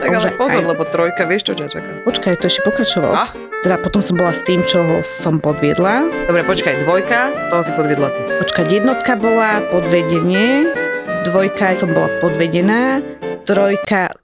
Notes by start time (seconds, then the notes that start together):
Already playing: G1 D3 F#3 B3 D4 G4 A4
0.23 D3 F#3 B3 D4 G4
0.45 B4
0.54 D3 F#3 B3 D4 G4 C#5
0.76 D5
0.84 A#1 D3 F3 A#3 D4 G#4
1.06 F5
1.16 D3 F3 A#3 D4 G#4
1.47 D3 F3 A#3 D4 G#4
1.57 G#4
1.66 A4
1.77 D#2 D#3 G3 A#3 D4 G4
2.09 D#3 G3 A#3 D4 G4
2.28 A#4
2.39 D#3 G3 A#3 D4 G4 C5
2.58 C#5
2.70 D#2 D#3 A#3 C#4 G4 A#4
2.90 F5
3.02 D#3 A#3 C#4 G4 A#4
3.34 D#3 A#3 C#4 G4 A#4
3.52 A4
3.63 D2 D3 F3 C4 D4 A4
3.94 D3 F3 C4 D4 A4
4.15 A#4
4.25 D3 F3 C4 D4 A4
4.46 C5
4.56 A1 D3 F3 C4 D4 A4
4.88 D3 F3 C4 D4 A4
5.19 D3 F3 C4 D4 A4
5.46 D2 D3 F3 C4 D4 A4 D#5
5.52 E5
5.80 D3 F3 C4 D4 A4 D5
5.97 C4 D4 A4
6.11 D3 F3 C4 D4 A4 C5
6.29 C4 D4 A4
6.41 D2 D3 A3 C4 F#4 A4
6.61 C5
6.73 D3 A3 C4 F#4 A4
6.90 C4 F#4 A4 C#5
7.04 D3 A3 C4 F#4 A4 D5
7.22 C4 F#4 A4
7.34 G1 D3 F3 A#3 D4 G4 E5
7.61 E5
7.65 D3 F3 A#3 D4 G4 F5
7.83 A#3 D4 G4
7.96 D3 F3 A#3 D4 G4 D5
8.14 A#3 D4 G4
8.27 D#2 D#3 A#3 C#4 G4 A#4 C#5
8.48 D#5
8.58 D#3 A#3 C#4 G4 A#4
8.76 C#4 G4 A#4
8.89 D#3 A#3 C#4 G4 A#4 F5
9.06 C#4 G4 A#4
9.19 F2 F3 A3 C4 E4 A4
9.23 E5
9.51 F3 A3 C4 E4 A4 D5
9.69 C4 E4 A4
9.82 F3 A3 C4 E4 A4 C5
9.99 C4 E4 A4
10.12 E2 E3 B3 D4 G#4
10.34 B4
10.42 F#2 E3 B3 D4 G#4
10.63 B3 D4 G#4 C#5
10.74 E2 E3 B3 D4 G#4 B4
10.93 B3 D4 G#4
11.05 D#2 D#3 G3 A#3 D4 G4 D#5
11.37 D#3 G3 A#3 D4 G4 D5
11.54 A#3 D4 G4
11.67 D#3 G3 A#3 D4 G4 C5
11.85 A#3 D4 G4 C#5
11.97 A1 E3 G3 C#4 E4 A4
12.27 A#1 E3 G3 C#4 E4 A4
12.46 C#4 E4 A4
12.60 C#2 E3 G3 C#4 E4 A4
12.77 C#4 E4 A4
12.90 D2 D3 F3 C4 D4 A4
13.22 D3 F3 C4 D4 A4
13.52 D3 F3 C4 D4 A4 F5
13.73 D5